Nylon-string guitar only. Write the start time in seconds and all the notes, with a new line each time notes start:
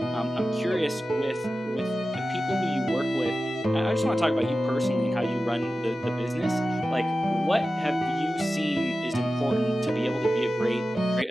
0.01 B2
0.38 A3
0.74 D#4
1.10 A4
1.44 A3
1.79 F#3
2.15 C3
2.50 G3
2.88 E4
3.25 G4
3.64 A2
4.02 A3 E4
4.42 B2
4.83 G3
5.22 E4
5.62 G4
6.03 B2
6.42 F#3 D#4
6.82 E3
7.23 G3
7.62 E4
8.01 G4
8.39 G3
8.76 E4
9.14 B2
9.51 A3
9.87 D#4
10.24 A4
10.60 A3
10.97 F#3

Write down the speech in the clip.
Um, I'm curious with with the people who you work with. I just want to talk about you personally and how you run the, the business. Like, what have you seen is important to be able to be a great great